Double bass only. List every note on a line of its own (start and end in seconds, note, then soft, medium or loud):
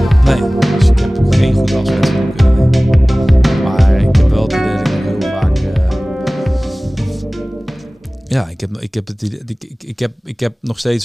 0.00 0.59 F1 medium
1.19 1.31 F#1 loud
1.33 2.55 G1 loud
2.59 3.40 E1 medium
4.01 4.13 F#1 medium
4.15 5.37 G1 loud
5.43 6.23 F#1 medium
6.83 6.96 F#1 medium
6.98 8.20 G1 loud
8.24 8.38 F1 medium